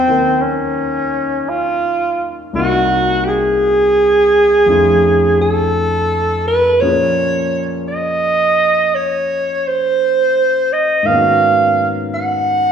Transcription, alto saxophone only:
0.00 0.43 C4 medium
0.42 1.50 C#4 medium
1.49 2.38 F4 medium
2.55 3.26 F#4 medium
3.25 3.29 G4 medium
3.25 5.41 G#4 medium
5.41 6.44 A4 medium
6.48 6.82 B4 medium
6.81 7.71 C#5 medium
7.88 8.96 D#5 medium
8.95 9.69 C#5 medium
9.67 10.75 C5 medium
10.73 11.08 D#5 medium
11.06 11.96 F5 medium
12.14 12.72 F#5 medium

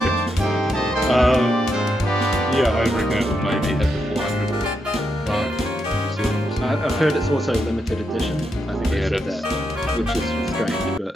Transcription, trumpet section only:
0.00 0.24 C5 loud
0.00 0.25 G5 loud
0.00 0.24 A5 loud
0.00 0.24 D6 loud
0.41 0.69 D#4 loud
0.41 0.69 A4 medium
0.41 0.69 C5 medium
0.41 0.69 G5 loud
0.73 0.91 G4 loud
0.73 0.91 C5 medium
0.73 0.92 D#5 loud
0.73 0.92 A5 loud
0.94 1.15 A4 medium
0.94 1.15 D#5 medium
0.94 1.14 G5 loud
0.94 1.14 C6 loud
1.16 1.23 F#5 medium
1.28 1.70 F4 loud
1.28 1.70 C5 loud
1.28 1.71 D5 loud
1.28 1.71 G5 loud
1.72 2.00 G#3 medium
1.72 2.00 D4 medium
1.72 2.00 F4 medium
1.72 2.00 C5 loud
2.04 2.63 B3 medium
2.04 2.63 F4 loud
2.04 2.63 G4 loud
2.04 2.64 D5 loud
2.68 2.86 C4 medium
2.68 2.86 G4 medium
2.68 2.87 A#4 medium
2.68 2.87 D#5 loud
2.89 3.18 C4 medium
2.89 3.18 G4 medium
2.89 3.17 A#4 medium
2.89 3.18 D#5 medium
3.20 3.84 C4 medium
3.20 3.84 G4 medium
3.20 3.84 A4 medium
3.20 3.85 D5 medium

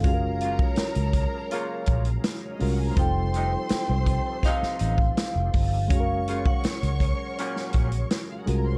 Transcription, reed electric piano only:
0.02 2.56 G#3 medium
0.02 2.56 C#4 medium
0.02 2.57 F4 medium
0.06 2.58 F#4 medium
0.06 0.13 G#4 medium
0.14 2.61 A#4 medium
2.59 2.97 G#3 medium
2.59 2.97 C#4 medium
2.59 2.98 F4 medium
2.59 2.98 F#4 medium
2.59 2.98 A#4 medium
2.95 5.86 G3 medium
2.95 5.86 C4 medium
2.95 5.87 D#4 medium
3.00 5.88 F4 medium
3.00 5.89 A4 medium
5.88 8.42 G#3 medium
5.88 8.43 C#4 medium
5.92 8.44 F#4 medium
5.92 5.99 G#4 medium
6.00 8.48 A#4 medium
8.46 8.78 G#3 medium
8.46 8.78 C#4 medium
8.46 8.78 F4 medium
8.46 8.78 F#4 medium
8.46 8.78 A#4 medium

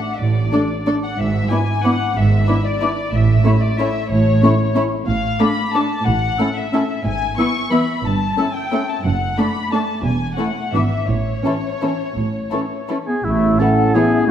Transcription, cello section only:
0.20 0.47 A2 soft
1.19 1.45 G#2 soft
2.16 2.42 G#2 medium
3.13 3.40 A2 medium
4.10 4.37 A2 medium
5.08 5.33 A2 medium
6.06 6.32 A2 medium
7.05 7.30 G#2 medium
8.04 8.30 G2 medium
9.04 9.30 F#2 medium
10.04 10.30 E2 medium
10.74 11.02 G#2 soft
11.08 11.36 A2 soft
12.16 12.45 A2 soft
13.25 13.54 A2 medium

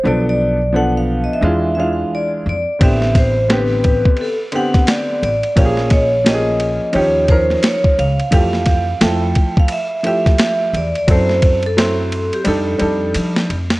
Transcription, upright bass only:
0.05 1.26 B1 loud
1.42 2.02 E2 loud
2.46 2.64 F2 medium
2.81 4.01 A1 loud
5.23 5.41 A1 medium
5.57 6.77 A#1 loud
6.95 7.54 D#2 loud
7.99 8.16 C#2 medium
8.33 8.92 F2 loud
9.02 9.31 F2 medium
10.74 10.92 E2 medium
11.08 12.29 F#2 medium
12.47 12.76 F2 medium
12.81 13.11 F2 medium
13.15 13.45 F3 medium
13.50 13.79 F2 medium

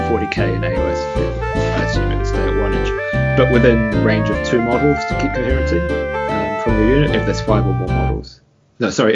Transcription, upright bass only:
0.00 0.20 E2 medium
0.36 0.68 A1 medium
0.76 1.08 D2 medium
1.15 1.49 A#1 medium
1.55 1.88 A1 medium
1.93 2.88 G1 medium
3.13 3.76 C2 medium
3.92 4.24 A1 medium
4.32 4.95 D2 medium
5.11 5.42 G1 medium
5.49 6.44 D2 medium
6.68 7.00 G1 medium
7.07 7.41 A1 medium
7.48 7.81 B1 medium
7.87 8.10 C2 medium

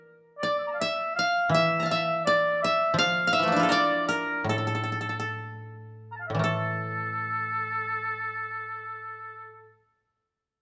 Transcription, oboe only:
0.39 0.58 D5 medium
0.59 0.63 E6 soft
0.63 0.71 A#5 soft
0.63 0.67 D6 soft
0.71 0.79 F5 medium
0.71 0.74 A5 soft
0.80 1.14 E5 medium
1.16 1.50 F5 medium
1.51 1.85 E5 loud
1.90 2.23 E5 medium
2.25 2.59 D5 medium
2.62 2.95 E5 medium
2.98 3.31 F5 loud
3.34 3.67 E5 medium
3.71 4.05 D5 medium
4.08 4.45 A#4 medium
4.50 5.35 A4 medium
6.12 6.15 A#5 soft
6.16 6.20 A5 soft
6.20 6.27 F5 soft
6.27 6.32 E5 soft
6.33 6.38 D5 soft
6.39 6.43 A#4 soft
6.44 9.77 A4 medium

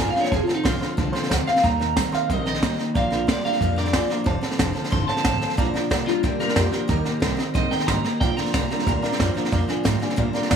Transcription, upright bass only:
0.00 0.13 G1 medium
0.15 muted upright bass stroke medium
0.32 0.43 F1 medium
0.65 0.79 A#1 medium
0.81 muted upright bass stroke medium
0.98 1.12 C2 medium
1.31 1.45 D2 medium
1.48 muted upright bass stroke medium
1.64 1.99 D#2 medium
2.14 muted upright bass stroke medium
2.29 2.64 A#1 medium
2.79 muted upright bass stroke medium
2.95 3.30 A#1 medium
3.45 muted upright bass stroke medium
3.61 3.95 F2 medium
4.10 muted upright bass stroke medium
4.27 4.38 F1 medium
4.59 4.73 F1 medium
4.77 muted upright bass stroke medium
4.92 5.06 G1 medium
5.09 muted upright bass stroke medium
5.25 5.39 A1 medium
5.58 5.74 A#1 medium
5.74 muted upright bass stroke medium
5.91 6.06 C2 medium
6.07 muted upright bass stroke soft
6.24 6.39 D2 medium
6.41 muted upright bass stroke soft
6.57 6.72 F2 loud
6.73 muted upright bass stroke medium
6.89 7.05 D#2 medium
7.22 7.38 C2 medium
7.38 muted upright bass stroke medium
7.55 7.70 A#1 medium
7.71 muted upright bass stroke medium
7.88 8.03 G#1 medium
8.04 muted upright bass stroke medium
8.21 8.37 A#1 medium
8.38 muted upright bass stroke medium
8.54 8.69 C2 medium
8.87 9.02 D2 medium
9.03 muted upright bass stroke medium
9.20 9.34 F#2 loud
9.35 muted upright bass stroke medium
9.52 9.68 F2 medium
9.86 10.01 G#2 medium
10.02 muted upright bass stroke medium
10.18 10.33 A#2 medium
10.34 muted upright bass stroke medium
10.51 10.55 G#2 medium

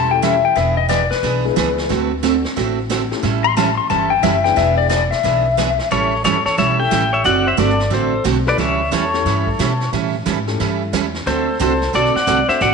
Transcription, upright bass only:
0.00 0.43 E1 medium
0.56 1.10 E1 medium
1.23 1.51 B1 medium
1.57 1.85 C#2 medium
1.90 2.44 D2 medium
2.57 3.10 A1 medium
3.23 3.77 A1 medium
3.90 4.19 G1 medium
4.24 4.52 F#1 medium
4.57 5.11 E1 medium
5.24 5.78 B1 medium
5.91 6.24 A1 medium
6.25 6.44 G1 medium
6.46 muted upright bass stroke soft
6.58 6.91 B1 medium
6.91 7.24 A1 medium
7.25 7.57 F#1 medium
7.58 7.91 G1 medium
7.91 8.24 A1 medium
8.25 8.57 B1 medium
8.58 8.91 C#2 medium
8.92 9.24 E2 medium
9.25 9.58 G2 medium
9.59 9.92 B2 medium
9.93 10.25 A2 medium
10.26 10.59 G#2 medium
10.60 10.92 G2 medium
10.93 11.25 E2 medium
11.26 11.59 D2 medium
11.60 11.93 C2 medium
11.93 12.13 B1 medium
12.15 muted upright bass stroke soft
12.27 12.47 C2 medium
12.49 muted upright bass stroke soft
12.61 12.74 A1 medium

